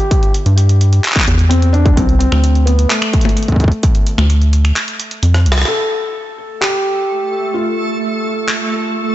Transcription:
Already playing: G4
0.11 kick, closed hi-hat
0.23 closed hi-hat
0.34 closed hi-hat
0.46 G2, closed hi-hat
0.58 closed hi-hat
0.69 closed hi-hat
0.81 closed hi-hat
0.93 closed hi-hat
1.04 clap, closed hi-hat
1.08 clap
1.12 kick, clap
1.16 clap, closed hi-hat
1.20 clap
1.24 E2, clap, closed hi-hat
1.39 closed hi-hat
1.49 C4, closed hi-hat
1.62 closed hi-hat
1.73 D4, closed hi-hat
1.86 kick, closed hi-hat
1.96 C2 C4, kick, closed hi-hat
2.09 closed hi-hat
2.19 C4, closed hi-hat
2.32 D2, finger snap
2.44 closed hi-hat
2.55 closed hi-hat
2.66 B3, closed hi-hat
2.79 closed hi-hat
2.89 A3, clap, closed hi-hat
3.02 finger snap, closed hi-hat
3.13 kick, closed hi-hat
3.21 closed hi-hat
3.25 closed hi-hat, high tom
3.29 closed hi-hat
3.31 closed hi-hat
3.37 closed hi-hat
3.43 closed hi-hat
3.48 kick, closed hi-hat
3.52 kick
3.56 kick, closed hi-hat
3.60 kick
3.64 kick
3.68 kick, closed hi-hat
3.83 kick, closed hi-hat
3.95 closed hi-hat
4.07 closed hi-hat
4.18 D2, finger snap, closed hi-hat, high tom
4.30 closed hi-hat
4.42 closed hi-hat
4.53 closed hi-hat
4.65 finger snap, closed hi-hat
4.76 clap, closed hi-hat
4.88 closed hi-hat
5.00 closed hi-hat
5.11 closed hi-hat
5.23 F2, closed hi-hat
5.34 cross-stick, closed hi-hat
5.46 C2, closed hi-hat
5.52 cross-stick
5.58 cross-stick, closed hi-hat
5.62 cross-stick
5.65 A4, cross-stick
5.70 A3 A4
6.61 G4, clap
7.54 F4
8.49 clap

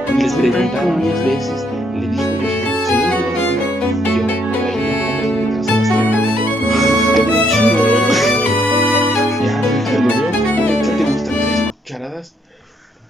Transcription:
0.04 C#2 C#4 C#5
0.30 B3 C#4 F4 G#4 B4
0.52 G#3 B3 C#4 F4 G#4 B4
0.75 C#4 F4 G#4 C#5
0.99 G#2 B3 B4
1.23 C#4 F4 G#4
1.47 B3 C#4 F4 G#4
1.70 A3 C#4 F4 G#4
1.94 F#2
2.18 C#4 F#4 A4 C#5
2.41 A3 C#4 F#4 A4
2.64 C#4 F#4 A4 A5
2.87 F2 B3 G#4 G#5
3.11 C#4 F#4 G#4 B4 F#5
3.34 G#3 C#4 F4 G#4 B4 F5
3.59 C#4 G#4 B4 C#5
3.81 F#2 A3 B3 B4
4.04 A3 C#4 F#4 A4
4.28 A3 C#4 F#4 A4
4.51 B3 C#4 F#4 A4 B4
4.74 C#2 A3 C#4 A4
4.99 C#4 F#4 A4
5.20 A3 C#4 F#4 A4
5.46 C#4 F#4 A4
5.65 A2 A3 A4 A5
5.89 C#4 E4 F#4 A4 F#5
6.13 C#4 E4 G#4 A4 G#5
6.24 A4 A5
6.36 C#4 E4 A4 B4 B5
6.47 C#5 C#6
6.58 E2 A3 C#5 C#6
6.84 C#4 E4 A4
7.07 C#4 E4 A4
7.28 C#4 E4 A4 E5 E6
7.51 A2 B3 D5 D6
7.75 B3 F#4 B4 C#5 C#6
8.00 B3 F#4 B4
8.22 B3 F#4 B4 D5 D6
8.46 G#2 D4 B4 B5
8.71 B3 E4 D5
8.93 B3 E4 D5
9.15 B3 E4 G#4 D5 G#5
9.39 A2 C#4
9.61 B3 C#4 E4 B4 C#5
9.85 A3 C#4 E4 A4 C#5
10.09 C#4 E4 A4 C#5 A5
10.32 D2 A3 G#4 G#5
10.44 F#4 F#5
10.55 D4 E4 F#4 A4 E5
10.68 D4 D5
10.80 C#4 D4 F#4 A4 C#5
11.04 D4 F#4 A4 D5
11.28 E2 A3 D4 D5
11.54 A3 E4 A4

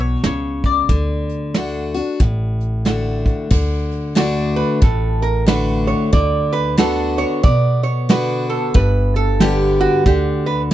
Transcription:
Already playing: B1 B2
0.00 C#5
0.24 C#2 C#3 C#5, snare, closed hi-hat
0.64 D5, kick, closed hi-hat
0.89 D2 D3, kick, closed hi-hat
1.29 closed hi-hat
1.54 D3 A3 D4 F#4, snare, closed hi-hat
1.94 D4 F#4, closed hi-hat
2.20 A1 A2, kick, closed hi-hat
2.60 closed hi-hat
2.85 D3 A3 D4 F#4, snare, closed hi-hat
3.26 kick, closed hi-hat
3.51 D2 D3, kick, crash
3.92 closed hi-hat
4.15 D3 A3 D4 F#4, snare, closed hi-hat
4.56 B4
4.82 A1 A2 A4, kick, closed hi-hat
5.22 A#4, closed hi-hat
5.46 D3 A3 D4 F#4 B4, snare, closed hi-hat
5.87 C#5
6.13 D2 D3 D5, kick, closed hi-hat
6.53 B4, closed hi-hat
6.78 D3 B3 D4 F#4 A4, snare, closed hi-hat
7.18 C#5
7.43 B2 B3 D5, kick, closed hi-hat
7.83 C#5, closed hi-hat
8.09 D3 B3 D4 F#4 B4, snare, closed hi-hat
8.50 A4
8.74 G1 G2 B4, kick, closed hi-hat
9.15 A4, closed hi-hat
9.40 D3 G3 B3 G4, snare, closed hi-hat
9.81 F#4
10.06 D2 D3 G4, kick, closed hi-hat
10.46 B4, closed hi-hat

